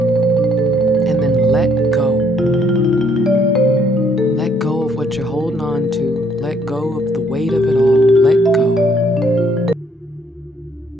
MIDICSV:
0, 0, Header, 1, 2, 480
1, 0, Start_track
1, 0, Key_signature, -2, "major"
1, 0, Tempo, 601805
1, 1886, Time_signature, 4, 2, 24, 8
1, 2832, Tempo, 640342
1, 3792, Tempo, 667408
1, 5712, Tempo, 621118
1, 7433, End_track
2, 0, Start_track
2, 0, Title_t, "Marimba"
2, 0, Program_c, 0, 12
2, 0, Note_on_c, 0, 46, 53
2, 12, Note_on_c, 0, 72, 51
2, 68, Note_off_c, 0, 72, 0
2, 68, Note_on_c, 0, 72, 57
2, 125, Note_off_c, 0, 72, 0
2, 125, Note_on_c, 0, 72, 50
2, 134, Note_on_c, 0, 53, 39
2, 183, Note_off_c, 0, 72, 0
2, 183, Note_on_c, 0, 72, 59
2, 240, Note_off_c, 0, 72, 0
2, 240, Note_on_c, 0, 72, 50
2, 293, Note_off_c, 0, 72, 0
2, 293, Note_on_c, 0, 72, 55
2, 305, Note_on_c, 0, 62, 48
2, 351, Note_off_c, 0, 72, 0
2, 351, Note_on_c, 0, 72, 55
2, 386, Note_off_c, 0, 53, 0
2, 410, Note_off_c, 0, 72, 0
2, 410, Note_on_c, 0, 72, 54
2, 459, Note_on_c, 0, 69, 51
2, 469, Note_off_c, 0, 72, 0
2, 469, Note_on_c, 0, 72, 53
2, 529, Note_off_c, 0, 72, 0
2, 529, Note_on_c, 0, 72, 54
2, 553, Note_off_c, 0, 62, 0
2, 585, Note_off_c, 0, 72, 0
2, 585, Note_on_c, 0, 72, 55
2, 622, Note_on_c, 0, 57, 44
2, 645, Note_off_c, 0, 72, 0
2, 645, Note_on_c, 0, 72, 57
2, 702, Note_off_c, 0, 72, 0
2, 702, Note_on_c, 0, 72, 56
2, 710, Note_off_c, 0, 69, 0
2, 756, Note_off_c, 0, 72, 0
2, 756, Note_on_c, 0, 72, 59
2, 775, Note_on_c, 0, 53, 43
2, 814, Note_off_c, 0, 72, 0
2, 814, Note_on_c, 0, 72, 50
2, 863, Note_off_c, 0, 72, 0
2, 863, Note_on_c, 0, 72, 59
2, 871, Note_off_c, 0, 57, 0
2, 902, Note_off_c, 0, 46, 0
2, 915, Note_off_c, 0, 72, 0
2, 915, Note_on_c, 0, 72, 53
2, 950, Note_on_c, 0, 46, 61
2, 970, Note_off_c, 0, 72, 0
2, 970, Note_on_c, 0, 72, 54
2, 1027, Note_off_c, 0, 53, 0
2, 1028, Note_off_c, 0, 72, 0
2, 1028, Note_on_c, 0, 72, 51
2, 1089, Note_off_c, 0, 72, 0
2, 1089, Note_on_c, 0, 72, 54
2, 1106, Note_on_c, 0, 57, 45
2, 1145, Note_off_c, 0, 72, 0
2, 1145, Note_on_c, 0, 72, 52
2, 1192, Note_off_c, 0, 72, 0
2, 1192, Note_on_c, 0, 72, 56
2, 1249, Note_off_c, 0, 72, 0
2, 1249, Note_on_c, 0, 72, 50
2, 1268, Note_on_c, 0, 62, 53
2, 1306, Note_off_c, 0, 72, 0
2, 1306, Note_on_c, 0, 72, 55
2, 1355, Note_off_c, 0, 57, 0
2, 1365, Note_off_c, 0, 72, 0
2, 1365, Note_on_c, 0, 72, 55
2, 1414, Note_off_c, 0, 72, 0
2, 1414, Note_on_c, 0, 72, 58
2, 1427, Note_on_c, 0, 69, 51
2, 1474, Note_off_c, 0, 72, 0
2, 1474, Note_on_c, 0, 72, 54
2, 1517, Note_off_c, 0, 62, 0
2, 1530, Note_off_c, 0, 72, 0
2, 1530, Note_on_c, 0, 72, 58
2, 1586, Note_on_c, 0, 57, 44
2, 1590, Note_off_c, 0, 72, 0
2, 1590, Note_on_c, 0, 72, 54
2, 1625, Note_off_c, 0, 72, 0
2, 1675, Note_off_c, 0, 69, 0
2, 1755, Note_on_c, 0, 53, 47
2, 1831, Note_off_c, 0, 57, 0
2, 1869, Note_off_c, 0, 46, 0
2, 1899, Note_off_c, 0, 53, 0
2, 1901, Note_on_c, 0, 48, 60
2, 1902, Note_on_c, 0, 65, 83
2, 1966, Note_off_c, 0, 65, 0
2, 1966, Note_on_c, 0, 65, 62
2, 2026, Note_off_c, 0, 65, 0
2, 2026, Note_on_c, 0, 65, 70
2, 2067, Note_on_c, 0, 55, 42
2, 2088, Note_off_c, 0, 65, 0
2, 2088, Note_on_c, 0, 65, 68
2, 2146, Note_off_c, 0, 65, 0
2, 2146, Note_on_c, 0, 65, 70
2, 2198, Note_off_c, 0, 65, 0
2, 2198, Note_on_c, 0, 65, 70
2, 2212, Note_on_c, 0, 63, 45
2, 2269, Note_off_c, 0, 65, 0
2, 2269, Note_on_c, 0, 65, 73
2, 2304, Note_off_c, 0, 55, 0
2, 2337, Note_off_c, 0, 65, 0
2, 2337, Note_on_c, 0, 65, 64
2, 2374, Note_on_c, 0, 58, 53
2, 2402, Note_off_c, 0, 65, 0
2, 2402, Note_on_c, 0, 65, 74
2, 2456, Note_off_c, 0, 63, 0
2, 2464, Note_off_c, 0, 65, 0
2, 2464, Note_on_c, 0, 65, 65
2, 2524, Note_off_c, 0, 65, 0
2, 2524, Note_on_c, 0, 65, 71
2, 2529, Note_on_c, 0, 55, 48
2, 2571, Note_off_c, 0, 65, 0
2, 2601, Note_on_c, 0, 74, 77
2, 2617, Note_off_c, 0, 58, 0
2, 2674, Note_on_c, 0, 58, 42
2, 2776, Note_off_c, 0, 55, 0
2, 2812, Note_off_c, 0, 48, 0
2, 2828, Note_off_c, 0, 74, 0
2, 2835, Note_on_c, 0, 72, 83
2, 2836, Note_on_c, 0, 48, 54
2, 2926, Note_off_c, 0, 58, 0
2, 2997, Note_on_c, 0, 55, 42
2, 3144, Note_on_c, 0, 63, 44
2, 3245, Note_off_c, 0, 55, 0
2, 3287, Note_off_c, 0, 72, 0
2, 3302, Note_on_c, 0, 69, 71
2, 3305, Note_on_c, 0, 58, 45
2, 3400, Note_off_c, 0, 63, 0
2, 3462, Note_on_c, 0, 55, 36
2, 3563, Note_off_c, 0, 58, 0
2, 3630, Note_on_c, 0, 58, 35
2, 3725, Note_off_c, 0, 55, 0
2, 3765, Note_off_c, 0, 48, 0
2, 3771, Note_off_c, 0, 69, 0
2, 3780, Note_on_c, 0, 46, 42
2, 3783, Note_on_c, 0, 70, 50
2, 3793, Note_off_c, 0, 58, 0
2, 3835, Note_off_c, 0, 70, 0
2, 3835, Note_on_c, 0, 70, 41
2, 3887, Note_off_c, 0, 70, 0
2, 3887, Note_on_c, 0, 70, 41
2, 3938, Note_off_c, 0, 70, 0
2, 3938, Note_on_c, 0, 70, 41
2, 3949, Note_on_c, 0, 53, 29
2, 3987, Note_off_c, 0, 70, 0
2, 3987, Note_on_c, 0, 70, 44
2, 4038, Note_off_c, 0, 70, 0
2, 4038, Note_on_c, 0, 70, 39
2, 4094, Note_off_c, 0, 70, 0
2, 4094, Note_on_c, 0, 70, 41
2, 4108, Note_on_c, 0, 62, 35
2, 4149, Note_off_c, 0, 70, 0
2, 4149, Note_on_c, 0, 70, 38
2, 4204, Note_off_c, 0, 70, 0
2, 4204, Note_on_c, 0, 70, 44
2, 4206, Note_off_c, 0, 53, 0
2, 4258, Note_off_c, 0, 70, 0
2, 4258, Note_on_c, 0, 70, 42
2, 4274, Note_on_c, 0, 57, 36
2, 4311, Note_off_c, 0, 70, 0
2, 4311, Note_on_c, 0, 70, 45
2, 4367, Note_off_c, 0, 62, 0
2, 4367, Note_off_c, 0, 70, 0
2, 4367, Note_on_c, 0, 70, 38
2, 4416, Note_off_c, 0, 70, 0
2, 4416, Note_on_c, 0, 70, 44
2, 4432, Note_on_c, 0, 53, 34
2, 4465, Note_off_c, 0, 70, 0
2, 4465, Note_on_c, 0, 70, 41
2, 4519, Note_off_c, 0, 70, 0
2, 4519, Note_on_c, 0, 70, 43
2, 4533, Note_off_c, 0, 57, 0
2, 4570, Note_off_c, 0, 70, 0
2, 4570, Note_on_c, 0, 70, 40
2, 4595, Note_on_c, 0, 57, 31
2, 4632, Note_off_c, 0, 70, 0
2, 4632, Note_on_c, 0, 70, 41
2, 4692, Note_off_c, 0, 70, 0
2, 4692, Note_on_c, 0, 70, 42
2, 4694, Note_off_c, 0, 53, 0
2, 4725, Note_off_c, 0, 46, 0
2, 4748, Note_off_c, 0, 70, 0
2, 4748, Note_on_c, 0, 70, 44
2, 4762, Note_on_c, 0, 46, 38
2, 4799, Note_off_c, 0, 70, 0
2, 4799, Note_on_c, 0, 70, 39
2, 4851, Note_off_c, 0, 70, 0
2, 4851, Note_on_c, 0, 70, 45
2, 4855, Note_off_c, 0, 57, 0
2, 4907, Note_off_c, 0, 70, 0
2, 4907, Note_on_c, 0, 70, 38
2, 4926, Note_on_c, 0, 53, 29
2, 4961, Note_off_c, 0, 70, 0
2, 4961, Note_on_c, 0, 70, 43
2, 5019, Note_off_c, 0, 70, 0
2, 5019, Note_on_c, 0, 70, 39
2, 5078, Note_off_c, 0, 70, 0
2, 5078, Note_on_c, 0, 62, 30
2, 5078, Note_on_c, 0, 70, 43
2, 5131, Note_off_c, 0, 70, 0
2, 5131, Note_on_c, 0, 70, 42
2, 5177, Note_off_c, 0, 53, 0
2, 5181, Note_off_c, 0, 70, 0
2, 5181, Note_on_c, 0, 70, 43
2, 5229, Note_on_c, 0, 57, 34
2, 5244, Note_off_c, 0, 70, 0
2, 5244, Note_on_c, 0, 70, 41
2, 5297, Note_off_c, 0, 70, 0
2, 5297, Note_on_c, 0, 70, 42
2, 5331, Note_off_c, 0, 62, 0
2, 5350, Note_off_c, 0, 70, 0
2, 5350, Note_on_c, 0, 70, 39
2, 5397, Note_on_c, 0, 53, 31
2, 5402, Note_off_c, 0, 70, 0
2, 5402, Note_on_c, 0, 70, 46
2, 5442, Note_off_c, 0, 70, 0
2, 5487, Note_off_c, 0, 57, 0
2, 5552, Note_on_c, 0, 57, 36
2, 5650, Note_off_c, 0, 53, 0
2, 5684, Note_off_c, 0, 46, 0
2, 5703, Note_on_c, 0, 46, 55
2, 5706, Note_on_c, 0, 67, 71
2, 5710, Note_off_c, 0, 57, 0
2, 5755, Note_off_c, 0, 67, 0
2, 5755, Note_on_c, 0, 67, 55
2, 5817, Note_off_c, 0, 67, 0
2, 5817, Note_on_c, 0, 67, 62
2, 5876, Note_on_c, 0, 58, 40
2, 5880, Note_off_c, 0, 67, 0
2, 5880, Note_on_c, 0, 67, 58
2, 5940, Note_off_c, 0, 67, 0
2, 5940, Note_on_c, 0, 67, 62
2, 6001, Note_off_c, 0, 67, 0
2, 6001, Note_on_c, 0, 67, 59
2, 6042, Note_on_c, 0, 62, 44
2, 6065, Note_off_c, 0, 67, 0
2, 6065, Note_on_c, 0, 67, 61
2, 6116, Note_off_c, 0, 67, 0
2, 6116, Note_on_c, 0, 67, 59
2, 6141, Note_off_c, 0, 58, 0
2, 6166, Note_off_c, 0, 67, 0
2, 6166, Note_on_c, 0, 67, 64
2, 6217, Note_on_c, 0, 65, 54
2, 6227, Note_off_c, 0, 67, 0
2, 6227, Note_on_c, 0, 67, 58
2, 6284, Note_off_c, 0, 67, 0
2, 6284, Note_on_c, 0, 67, 63
2, 6304, Note_off_c, 0, 62, 0
2, 6344, Note_off_c, 0, 67, 0
2, 6344, Note_on_c, 0, 67, 60
2, 6376, Note_on_c, 0, 53, 43
2, 6417, Note_off_c, 0, 67, 0
2, 6450, Note_on_c, 0, 76, 75
2, 6470, Note_off_c, 0, 65, 0
2, 6522, Note_on_c, 0, 58, 43
2, 6627, Note_off_c, 0, 53, 0
2, 6653, Note_off_c, 0, 46, 0
2, 6678, Note_off_c, 0, 76, 0
2, 6690, Note_on_c, 0, 46, 60
2, 6691, Note_on_c, 0, 74, 80
2, 6778, Note_off_c, 0, 58, 0
2, 6845, Note_on_c, 0, 53, 46
2, 7000, Note_on_c, 0, 62, 55
2, 7028, Note_off_c, 0, 74, 0
2, 7040, Note_on_c, 0, 72, 74
2, 7095, Note_off_c, 0, 53, 0
2, 7161, Note_on_c, 0, 65, 54
2, 7251, Note_off_c, 0, 62, 0
2, 7313, Note_on_c, 0, 53, 51
2, 7378, Note_off_c, 0, 72, 0
2, 7397, Note_on_c, 0, 70, 92
2, 7410, Note_off_c, 0, 65, 0
2, 7433, Note_off_c, 0, 46, 0
2, 7433, Note_off_c, 0, 53, 0
2, 7433, Note_off_c, 0, 70, 0
2, 7433, End_track
0, 0, End_of_file